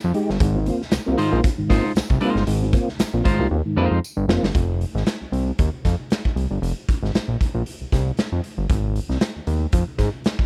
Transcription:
0.04 analog synth bass F2
0.14 tonewheel organ G#3 D#4 G4, closed hi-hat
0.30 analog synth bass G1, snare
0.40 analog synth bass G#1, tonewheel organ G#2 D#3, kick, closed hi-hat
0.55 tonewheel organ C4 F4
0.66 tonewheel organ A#3 C4 F4, closed hi-hat
0.82 snare
0.91 analog synth bass C2, snare, closed hi-hat, tambourine
1.06 analog synth bass C2, tonewheel organ A#3 C4 F4
1.18 tonewheel organ G#2 D#3, clean electric guitar G#3 D#4 F4 C5, closed hi-hat
1.32 analog synth bass A#1, tonewheel organ A#3 C4 F4
1.43 tonewheel organ C4 F4, kick, closed hi-hat
1.58 analog synth bass G#1, tonewheel organ G#2 D#3
1.69 analog synth bass G#1, clean electric guitar G#3 D#4 F4 C5, tonewheel organ A#3 C4 F4, kick, snare, open hi-hat
1.95 analog synth bass C2, snare, closed hi-hat, tambourine
2.10 analog synth bass C2, kick
2.21 clean electric guitar G#3 D#4 F4 C5, tonewheel organ A#3 C4 F4, closed hi-hat
2.35 analog synth bass G1, snare
2.47 analog synth bass G#1, tonewheel organ G#2 D#3, closed hi-hat
2.62 tonewheel organ C4 F4
2.73 tonewheel organ A#3 C4 F4, kick, closed hi-hat
2.89 snare
2.98 analog synth bass A#1, snare, closed hi-hat, tambourine
3.13 analog synth bass A#1, tonewheel organ A#3 C4 F4
3.24 tonewheel organ G#2 D#3, clean electric guitar G#3 D#4 F4 C5, kick, closed hi-hat
3.39 analog synth bass C2, tonewheel organ A#3 C4 F4
3.51 analog synth bass D#2, tonewheel organ C4 F4
3.66 tonewheel organ G#2 D#3
3.76 analog synth bass F2, clean electric guitar G#3 D#4 F4 C5, tonewheel organ A#3 C4 F4
3.91 analog synth bass F2
4.04 tambourine
4.17 analog synth bass G1
4.28 analog synth bass F1, tonewheel organ A#3 C4 F4, snare
4.43 analog synth bass G1, snare
4.55 analog synth bass F1, kick, closed hi-hat
4.81 closed hi-hat
4.95 analog synth bass G#1, snare
5.06 snare, closed hi-hat
5.21 analog synth bass C2
5.32 analog synth bass C2, closed hi-hat
5.59 analog synth bass D#2, kick, closed hi-hat
5.85 analog synth bass F2, kick, snare, closed hi-hat
6.10 snare, closed hi-hat
6.25 kick
6.36 analog synth bass C2, closed hi-hat
6.51 analog synth bass G1
6.62 analog synth bass F1, closed hi-hat
6.89 kick, closed hi-hat
7.02 analog synth bass G#1, snare
7.14 analog synth bass A#1, snare, closed hi-hat
7.28 analog synth bass A#1
7.41 kick, closed hi-hat
7.54 analog synth bass A#1
7.66 closed hi-hat
7.81 analog synth bass C2
7.92 analog synth bass C2, kick, snare, closed hi-hat
8.17 snare, closed hi-hat
8.32 analog synth bass F2
8.44 closed hi-hat
8.58 analog synth bass G1
8.70 analog synth bass G#1, kick, closed hi-hat
8.96 closed hi-hat
9.09 analog synth bass C2, snare
9.21 snare, closed hi-hat
9.36 analog synth bass D#2
9.47 analog synth bass D#2, closed hi-hat
9.72 analog synth bass F2, kick, closed hi-hat
9.98 analog synth bass G#2, kick, snare, closed hi-hat
10.24 snare, closed hi-hat
10.39 kick

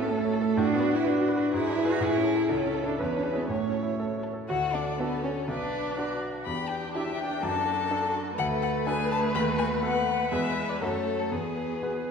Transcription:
Already playing: grand piano A2 C#4 E4, viola A4
0.00 cello B3
0.09 cello A3, grand piano A4
0.25 grand piano C#5
0.33 violin A4 E5
0.41 grand piano A4
0.57 grand piano A2, cello D4, viola F#4
0.73 grand piano B3
0.80 violin B4 D5
0.89 grand piano F#4
0.95 cello E4
1.04 cello D4, viola F#4, grand piano B4
1.21 grand piano F#4
1.28 violin B4 D5
1.36 grand piano B4
1.52 grand piano G#2, cello E4, viola G#4
1.69 grand piano D4
1.78 violin B4 D5
1.85 grand piano E4 B4
1.91 cello F#4
2.01 grand piano A2, cello E4
2.17 grand piano C#4
2.24 violin A4 C#5
2.35 grand piano E4 A4
2.49 grand piano C#2, cello C#4, viola A4
2.67 grand piano C#4
2.74 violin A4 C#5
2.84 cello D4, grand piano E4 A4
2.99 grand piano E2, cello C#4, viola B4
3.17 grand piano D4
3.23 violin G#4 D5
3.33 grand piano E4 G#4
3.37 cello B3
3.49 grand piano A2, cello A3, viola C#5
3.66 grand piano C#4
3.74 violin A4 C#5
3.83 grand piano E4
4.00 grand piano A4
4.18 grand piano C#5
4.24 violin A4 C#5
4.33 grand piano A4
4.49 grand piano D2, viola F#4, violin F#4 F#5, cello A4
4.73 violin D4 D5, viola D4
4.99 viola B3, violin B3 B4, grand piano D4 F#4 A4
5.24 viola C#4, violin C#4 C#5
5.48 grand piano B1, violin D4 D5, viola D4, cello B4
5.97 grand piano D4 F#4 B4, cello F#4
6.45 grand piano E2, viola D4, cello G4, violin G4 B5
6.69 violin G5
6.93 grand piano D4 E4 G4, cello G4, violin E5
7.19 violin G5
7.41 grand piano F#2, cello F#4, violin A4 A5
7.91 grand piano D4 A4
8.38 grand piano D2, viola A3, cello A4, violin B4 F#5
8.62 violin F#5
8.86 grand piano D4 A4 B4, cello G#4, violin G#5
9.11 violin A5
9.35 grand piano D#2, cello F#4, violin B5
9.58 violin G#5
9.81 grand piano B3 A4 B4, cello B4, violin F#5
10.31 grand piano E2 B3 G#4 B4, viola G#3, violin B4 E5
10.69 violin D5
10.81 grand piano F#2 F#3 F#4 A4, viola A3, violin A4 C#5, cello A4
11.19 violin A4
11.30 grand piano E2, viola B3, violin G#4 B4, cello G#4
11.82 grand piano B3 G#4 B4

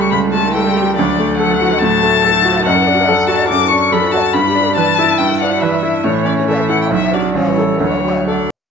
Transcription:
Already playing: grand piano C#2 A3 G4 A4, cello G3
0.01 violin C#6
0.11 grand piano C#2, violin B5
0.33 grand piano A3, violin A5
0.53 cello G3, grand piano A4, violin G5
0.77 grand piano G4
0.95 grand piano D2, cello F#3, violin D5
1.19 grand piano A3
1.37 cello F#3, grand piano A4, violin F#5
1.61 grand piano F#4
1.79 grand piano A2, cello F#3, violin A5
2.02 grand piano A3
2.24 grand piano A4
2.45 grand piano F#4
2.66 grand piano F#2, violin F#5
2.86 grand piano D4
3.08 cello F#3, grand piano A4
3.27 grand piano F#4, violin A5
3.49 grand piano F#2, violin D6
3.68 grand piano D4, violin C#6
3.92 cello F#3, grand piano A4, violin B5
4.11 grand piano F#4, violin A5
4.34 grand piano G2, violin B5
4.55 grand piano D4
4.76 cello E3, grand piano B4, violin A5
4.99 grand piano E4
5.18 grand piano G2, violin G5
5.40 grand piano D4, violin F#5
5.61 cello E3, grand piano B4, violin E5
5.83 grand piano E4
6.04 grand piano A2, cello E3, violin C#5
6.25 grand piano C#4, violin D5
6.37 violin C#5
6.47 cello E3, grand piano A4, violin E5
6.69 grand piano E4, violin F#5
6.82 violin G5
6.89 grand piano B1, cello F#3, violin E5
7.13 grand piano D4 F#4, violin D5
7.35 grand piano A1, cello G3, violin C#5
7.57 grand piano E4 A4
7.79 grand piano D2, cello F#3, violin C#5
8.04 grand piano F#3
8.26 cello F#3, grand piano A4, violin D5

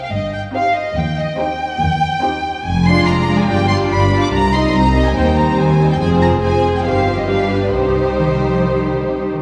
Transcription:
0.02 violin section F5
0.12 double bass section G1, cello section G2, violin section D#5
0.33 violin section G5
0.53 viola section C4 D#4, violin section G4 C5 F5
0.75 violin section D#5
0.97 double bass section D#2, cello section D#2, violin section G5
1.18 violin section D#5
1.38 viola section C4 D#4, violin section G4 C5 G5
1.81 cello section D#2, double bass section D#2
2.22 viola section C4 D#4, violin section G4 C5
2.65 double bass section F1, cello section F2, violin section G#5
2.86 viola section G#3 D4, violin section F4 D5 C6
3.06 double bass section F1, cello section F2, violin section A#5
3.27 viola section G#3 D4, violin section F4 D5
3.38 violin section G#5
3.47 double bass section G1, cello section G2, viola section G3 D4, violin section F4 D5 G5
3.68 viola section G3 D4, violin section F4 D5 C6
3.90 double bass section G1, cello section G2, violin section B5
4.11 viola section G3 D4, violin section F4 D5
4.22 violin section D6
4.32 double bass section C2, cello section C2, violin section A#5
4.53 viola section G3 C4, violin section D#4 D#5 C6
4.73 cello section C2, double bass section C2, violin section A#5
4.94 viola section G3 C4, violin section D#4 D#5
5.06 violin section G#5
5.15 cello section D#2, double bass section D#2, viola section G3 C4, violin section D#4 C5 G5
5.36 viola section G3 C4, violin section D#4 C5 A#5
5.57 cello section D#2, double bass section D#2, violin section G#5
5.79 viola section G3 C4, violin section D#4 C5
5.90 violin section G5
5.99 double bass section F1, cello section F2, viola section F3 C4, violin section G#4 C5 G#5
6.21 violin section A#5
6.41 viola section F3 C4, violin section G#4 C5 G#5
6.75 violin section G5
6.84 double bass section G1, cello section G2, viola section D#3 C4, violin section G4 C5 F5
7.05 viola section F3
7.17 violin section D#5
7.27 viola section G3 D4, violin section G4 B4 F5
7.62 violin section D5
7.72 double bass section C2, cello section C3, viola section G3 D#4, violin section G4 C5
8.19 cello section D#3
8.41 cello section F3
8.64 cello section D#3
8.97 cello section D3
9.08 cello section C3
9.31 cello section D#3

